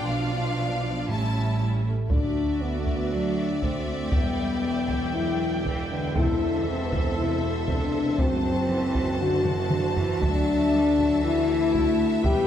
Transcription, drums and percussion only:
2.10 taiko
2.86 taiko
3.62 taiko
4.12 taiko
4.89 taiko
5.65 taiko
6.16 taiko
6.92 taiko
7.68 taiko
8.18 taiko
8.95 taiko
9.45 taiko mid
9.71 taiko mid
9.96 taiko low
10.22 taiko
10.99 taiko
11.75 taiko
12.26 taiko

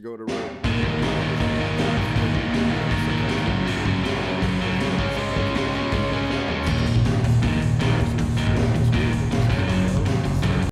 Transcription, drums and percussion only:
0.27 snare
0.64 kick, open hi-hat
0.83 kick
1.02 snare, open hi-hat
1.40 kick, open hi-hat
1.78 snare, open hi-hat
1.97 kick
2.16 kick, open hi-hat
2.35 kick
2.54 snare, open hi-hat
2.91 kick, open hi-hat
3.29 snare, open hi-hat
3.48 kick
3.67 open hi-hat
3.86 kick
4.05 snare, open hi-hat
4.42 kick, open hi-hat
4.80 snare, open hi-hat
4.99 kick
5.18 open hi-hat
5.36 kick
5.55 snare, open hi-hat
5.92 kick, open hi-hat
6.30 snare
6.48 floor tom
6.66 kick, crash
6.86 open hi-hat
6.96 kick
7.05 snare, open hi-hat
7.24 open hi-hat
7.43 kick, open hi-hat
7.62 open hi-hat
7.81 snare, open hi-hat
8.00 kick, open hi-hat
8.19 kick, open hi-hat
8.38 open hi-hat
8.47 kick
8.56 snare, open hi-hat
8.75 open hi-hat
8.94 kick, open hi-hat
9.13 open hi-hat
9.32 snare, open hi-hat
9.50 kick, open hi-hat
9.69 open hi-hat
9.88 open hi-hat
9.97 kick
10.06 snare, open hi-hat
10.25 open hi-hat
10.43 kick, open hi-hat
10.62 open hi-hat

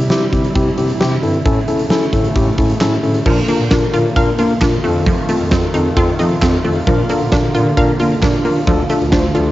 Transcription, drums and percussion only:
0.10 snare, closed hi-hat
0.33 kick, closed hi-hat
0.44 closed hi-hat
0.55 kick, closed hi-hat
0.78 closed hi-hat
0.89 closed hi-hat
1.01 snare, closed hi-hat
1.23 open hi-hat
1.34 closed hi-hat
1.46 kick, closed hi-hat
1.68 closed hi-hat
1.79 closed hi-hat
1.90 snare, closed hi-hat
2.13 kick, closed hi-hat
2.25 closed hi-hat
2.36 kick, closed hi-hat
2.58 kick, closed hi-hat
2.70 closed hi-hat
2.81 snare, clap, closed hi-hat
3.03 open hi-hat
3.15 closed hi-hat
3.26 kick, crash
3.48 closed hi-hat
3.71 kick, snare, closed hi-hat
3.94 closed hi-hat
4.16 kick, closed hi-hat
4.38 closed hi-hat
4.61 kick, snare, clap, closed hi-hat
4.84 open hi-hat
5.06 kick, closed hi-hat
5.29 closed hi-hat
5.51 kick, snare, closed hi-hat
5.74 closed hi-hat
5.97 kick, closed hi-hat
6.19 closed hi-hat
6.42 kick, snare, clap, closed hi-hat
6.64 open hi-hat
6.87 kick, closed hi-hat
7.09 closed hi-hat
7.32 kick, snare, closed hi-hat
7.54 closed hi-hat
7.77 kick, closed hi-hat
7.99 closed hi-hat
8.22 kick, snare, clap, closed hi-hat
8.45 open hi-hat
8.67 kick, closed hi-hat
8.90 closed hi-hat
9.12 kick, snare, closed hi-hat
9.35 closed hi-hat

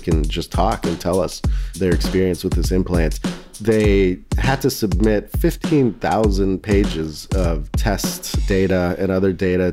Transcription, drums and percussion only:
0.11 kick, closed hi-hat, shaker
0.24 closed hi-hat, shaker
0.54 kick, shaker
0.72 closed hi-hat, shaker
0.84 snare, closed hi-hat, shaker
1.13 shaker
1.31 closed hi-hat, shaker
1.44 kick, closed hi-hat, shaker
1.74 shaker
1.92 kick, snare, closed hi-hat, shaker
1.94 snare
1.98 snare
2.00 snare
2.02 snare
2.04 snare, closed hi-hat, shaker
2.34 shaker
2.52 kick, closed hi-hat, shaker
2.64 kick, closed hi-hat, shaker
2.94 kick, shaker
3.12 closed hi-hat, shaker
3.24 snare, closed hi-hat, shaker
3.54 shaker
3.72 closed hi-hat, shaker
3.74 closed hi-hat
3.80 closed hi-hat
3.84 kick, closed hi-hat
4.32 kick, closed hi-hat
4.44 snare, closed hi-hat
4.92 kick, closed hi-hat
5.04 closed hi-hat
5.34 kick
5.51 closed hi-hat
5.64 snare, closed hi-hat
6.11 closed hi-hat
6.24 kick, closed hi-hat
6.71 kick, snare, closed hi-hat
6.84 snare, closed hi-hat
7.31 kick, closed hi-hat
7.34 closed hi-hat
7.38 closed hi-hat
7.40 closed hi-hat
7.42 closed hi-hat
7.44 kick, closed hi-hat
7.74 kick
8.04 snare, closed hi-hat
8.34 kick, closed hi-hat, crash

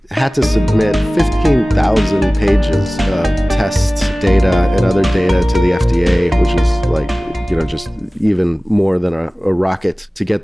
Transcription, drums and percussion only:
0.42 kick, closed hi-hat
0.68 closed hi-hat
0.81 closed hi-hat
0.94 snare, closed hi-hat
1.19 closed hi-hat
1.32 closed hi-hat
1.45 closed hi-hat
1.71 kick, closed hi-hat
1.83 closed hi-hat
1.96 snare, closed hi-hat
2.22 kick, closed hi-hat
2.35 closed hi-hat
2.48 kick, closed hi-hat
2.73 closed hi-hat
2.86 closed hi-hat
2.99 snare, closed hi-hat
3.25 closed hi-hat
3.37 closed hi-hat
3.50 closed hi-hat
3.76 kick, closed hi-hat
3.89 closed hi-hat
4.01 snare, closed hi-hat
4.27 kick, closed hi-hat
4.40 closed hi-hat
4.52 kick, closed hi-hat
4.78 closed hi-hat
4.91 closed hi-hat
5.04 snare, closed hi-hat
5.29 closed hi-hat
5.42 closed hi-hat
5.55 closed hi-hat
5.81 kick, closed hi-hat
5.93 closed hi-hat
6.06 snare, closed hi-hat
6.32 kick, closed hi-hat
6.45 closed hi-hat
6.58 kick, closed hi-hat
6.83 kick, closed hi-hat
6.96 closed hi-hat
7.09 snare, closed hi-hat
7.35 closed hi-hat
7.48 closed hi-hat
7.61 closed hi-hat
7.86 kick, closed hi-hat
7.99 closed hi-hat
8.12 snare, closed hi-hat
8.37 kick, closed hi-hat
8.50 closed hi-hat

